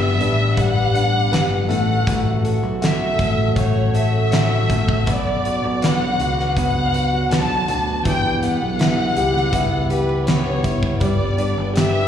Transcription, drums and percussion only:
0.21 closed hi-hat medium
0.57 kick medium
0.57 closed hi-hat medium
0.95 closed hi-hat medium
1.33 snare loud
1.33 closed hi-hat medium
1.71 closed hi-hat medium
2.07 kick medium
2.07 closed hi-hat medium
2.45 closed hi-hat medium
2.82 snare loud
2.82 closed hi-hat medium
3.19 kick medium
3.19 closed hi-hat medium
3.56 kick medium
3.56 closed hi-hat medium
3.95 closed hi-hat medium
4.32 snare loud
4.32 closed hi-hat medium
4.70 kick medium
4.70 closed hi-hat medium
4.89 kick medium
5.07 kick loud
5.07 closed hi-hat loud
5.45 closed hi-hat medium
5.82 snare loud
5.82 closed hi-hat medium
6.20 closed hi-hat medium
6.40 snare soft
6.57 kick medium
6.57 closed hi-hat medium
6.94 closed hi-hat medium
7.31 snare loud
7.31 closed hi-hat medium
7.68 closed hi-hat medium
8.05 kick loud
8.05 closed hi-hat loud
8.43 closed hi-hat medium
8.79 snare loud
8.79 closed hi-hat medium
9.17 closed hi-hat medium
9.37 snare soft
9.53 kick medium
9.53 closed hi-hat medium
9.90 closed hi-hat medium
10.27 snare loud
10.27 closed hi-hat medium
10.64 kick medium
10.64 closed hi-hat medium
10.83 kick medium
11.01 kick loud
11.01 closed hi-hat medium
11.38 closed hi-hat medium
11.76 snare loud
11.76 closed hi-hat medium

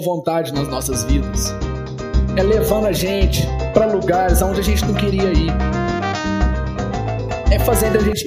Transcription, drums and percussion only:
0.56 pandeiro medium
0.56 maracas medium
0.56 surdo soft
0.70 pandeiro soft
0.70 maracas soft
0.81 pandeiro medium
0.81 maracas medium
0.93 pandeiro medium
0.93 maracas medium
1.09 pandeiro medium
1.09 maracas medium
1.09 surdo medium
1.22 pandeiro soft
1.22 maracas soft
1.34 pandeiro medium
1.34 surdo medium
1.45 pandeiro medium
1.45 maracas medium
1.61 pandeiro medium
1.61 maracas medium
1.61 surdo medium
1.75 pandeiro soft
1.75 maracas soft
1.86 pandeiro medium
1.98 pandeiro medium
1.98 maracas medium
2.14 pandeiro medium
2.14 maracas medium
2.14 surdo medium
2.28 pandeiro soft
2.28 maracas soft
2.39 pandeiro medium
2.39 maracas medium
2.52 pandeiro medium
2.52 maracas medium
2.67 pandeiro medium
2.67 maracas medium
2.67 surdo soft
2.82 pandeiro soft
2.82 maracas soft
2.93 pandeiro medium
3.05 pandeiro medium
3.05 maracas medium
3.21 pandeiro medium
3.21 maracas medium
3.21 surdo loud
3.35 pandeiro soft
3.35 maracas soft
3.47 pandeiro medium
3.59 pandeiro medium
3.59 maracas medium
3.75 pandeiro medium
3.75 maracas medium
3.75 surdo medium
3.89 pandeiro soft
3.89 maracas soft
4.01 pandeiro medium
4.01 maracas medium
4.13 pandeiro medium
4.13 maracas medium
4.29 pandeiro medium
4.29 maracas medium
4.29 surdo medium
4.42 pandeiro soft
4.42 maracas soft
4.54 pandeiro medium
4.67 pandeiro medium
4.67 maracas medium
4.82 pandeiro medium
4.82 tamborim medium
4.82 maracas medium
4.82 surdo medium
4.96 pandeiro soft
4.96 tamborim medium
4.96 maracas soft
5.07 pandeiro medium
5.19 pandeiro medium
5.19 tamborim medium
5.19 maracas medium
5.34 pandeiro medium
5.34 maracas medium
5.34 surdo loud
5.48 pandeiro soft
5.48 tamborim medium
5.48 maracas soft
5.60 pandeiro medium
5.60 tamborim medium
5.73 pandeiro medium
5.73 maracas medium
5.88 pandeiro medium
5.88 maracas medium
5.88 surdo medium
6.02 pandeiro soft
6.02 tamborim medium
6.02 maracas soft
6.13 pandeiro medium
6.13 tamborim medium
6.26 pandeiro medium
6.26 maracas medium
6.41 pandeiro medium
6.41 tamborim medium
6.41 maracas medium
6.41 surdo medium
6.55 pandeiro soft
6.55 maracas soft
6.66 pandeiro medium
6.79 pandeiro medium
6.79 tamborim medium
6.79 maracas medium
6.94 pandeiro medium
6.94 tamborim medium
6.94 maracas medium
6.94 surdo medium
7.08 pandeiro soft
7.08 tamborim medium
7.08 maracas soft
7.19 pandeiro medium
7.31 pandeiro medium
7.31 tamborim medium
7.31 maracas medium
7.46 pandeiro medium
7.46 maracas medium
7.46 surdo loud
7.61 pandeiro soft
7.61 tamborim medium
7.61 maracas soft
7.73 pandeiro medium
7.73 tamborim medium
7.73 maracas medium
7.73 surdo medium
7.85 pandeiro medium
7.85 maracas medium
7.99 pandeiro medium
7.99 maracas medium
7.99 surdo medium

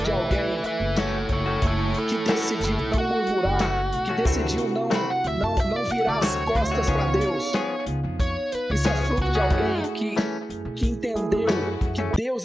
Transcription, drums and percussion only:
0.31 kick medium
0.31 closed hi-hat medium
0.64 closed hi-hat medium
0.96 snare loud
0.96 closed hi-hat medium
0.96 tambourine loud
1.29 kick medium
1.29 closed hi-hat medium
1.62 kick loud
1.62 closed hi-hat medium
1.94 closed hi-hat medium
2.28 snare loud
2.28 closed hi-hat medium
2.28 tambourine loud
2.61 closed hi-hat medium
2.93 kick medium
2.93 closed hi-hat medium
3.27 closed hi-hat medium
3.59 snare loud
3.59 closed hi-hat medium
3.59 tambourine loud
3.93 closed hi-hat medium
4.25 kick loud
4.25 closed hi-hat medium
4.58 closed hi-hat medium
4.91 snare loud
4.91 closed hi-hat medium
4.91 tambourine loud
5.24 closed hi-hat medium
5.57 kick medium
5.57 closed hi-hat medium
5.90 closed hi-hat medium
6.22 snare loud
6.22 closed hi-hat medium
6.22 tambourine loud
6.55 kick medium
6.55 closed hi-hat medium
6.87 kick loud
6.87 closed hi-hat medium
7.21 closed hi-hat medium
7.53 snare loud
7.53 closed hi-hat medium
7.53 tambourine medium
7.86 closed hi-hat medium
8.20 kick medium
8.20 closed hi-hat medium
8.52 closed hi-hat medium
8.84 snare loud
8.84 closed hi-hat medium
8.84 tambourine loud
9.17 kick medium
9.17 closed hi-hat medium
9.50 kick loud
9.50 closed hi-hat medium
9.84 closed hi-hat medium
10.17 snare loud
10.17 closed hi-hat medium
10.17 tambourine loud
10.50 closed hi-hat medium
10.83 kick medium
10.83 closed hi-hat medium
11.16 closed hi-hat medium
11.49 snare loud
11.49 closed hi-hat medium
11.49 tambourine loud
11.81 kick medium
11.81 snare soft
11.81 closed hi-hat medium

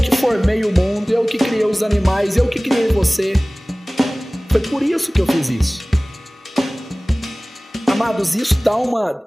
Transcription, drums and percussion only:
0.00 high conga medium
0.00 maracas soft
0.12 snare loud
0.12 hi-hat pedal medium
0.12 ride medium
0.12 maracas medium
0.31 high conga medium
0.31 maracas soft
0.43 kick medium
0.43 low conga medium
0.43 maracas soft
0.63 ride soft
0.63 maracas soft
0.76 kick loud
0.76 ride medium
0.76 maracas soft
0.96 maracas soft
1.08 low conga medium
1.08 maracas soft
1.28 ride soft
1.28 maracas soft
1.39 snare loud
1.39 hi-hat pedal soft
1.39 ride medium
1.39 maracas medium
1.60 maracas soft
1.73 low conga medium
1.73 maracas soft
1.91 kick medium
1.91 ride soft
1.91 high conga medium
1.91 maracas soft
2.05 kick loud
2.05 ride medium
2.05 high conga medium
2.05 maracas medium
2.25 maracas soft
2.38 kick loud
2.38 maracas soft
2.57 ride medium
2.57 high conga medium
2.57 maracas soft
2.71 snare loud
2.71 hi-hat pedal medium
2.71 ride medium
2.71 maracas medium
2.90 kick medium
2.90 high conga medium
2.90 maracas soft
3.03 kick medium
3.03 low conga medium
3.03 maracas soft
3.22 ride soft
3.22 maracas soft
3.35 kick loud
3.35 ride medium
3.35 maracas medium
3.56 maracas soft
3.69 low conga medium
3.69 maracas soft
3.87 snare soft
3.87 ride soft
3.87 maracas soft
3.98 snare loud
3.98 hi-hat pedal medium
3.98 ride medium
3.98 maracas medium
4.20 maracas soft
4.33 low conga medium
4.33 maracas soft
4.50 kick medium
4.50 snare soft
4.50 ride medium
4.50 high conga medium
4.50 maracas soft
4.64 ride medium
4.64 high conga soft
4.64 maracas medium
4.86 maracas soft
4.98 maracas soft
5.15 kick medium
5.15 ride medium
5.15 high conga medium
5.15 maracas soft
5.29 snare loud
5.29 hi-hat pedal medium
5.29 ride medium
5.29 maracas medium
5.49 high conga medium
5.49 maracas soft
5.60 kick medium
5.60 low conga medium
5.60 maracas soft
5.80 ride soft
5.80 maracas soft
5.93 kick loud
5.93 ride medium
5.93 maracas medium
6.14 maracas soft
6.26 maracas soft
6.45 ride medium
6.45 maracas soft
6.56 snare loud
6.56 hi-hat pedal soft
6.56 ride medium
6.56 maracas medium
6.77 maracas soft
6.91 low conga medium
6.91 maracas soft
7.09 kick medium
7.09 ride soft
7.09 high conga medium
7.09 maracas soft
7.23 ride medium
7.23 high conga soft
7.23 maracas medium
7.43 maracas soft
7.55 maracas soft
7.74 ride medium
7.74 high conga medium
7.74 maracas soft
7.87 snare loud
7.87 hi-hat pedal medium
7.87 ride medium
7.87 maracas medium
8.06 high conga medium
8.06 maracas soft
8.19 low conga medium
8.19 maracas soft
8.38 ride medium
8.38 maracas soft
8.51 kick loud
8.51 ride medium
8.51 maracas medium
8.72 maracas soft
8.84 high conga soft
8.84 maracas soft

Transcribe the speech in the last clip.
que formei o mundo, eu que criei os animais, eu que criei você. Foi por isso que eu fiz isso. Amados, isso dá uma,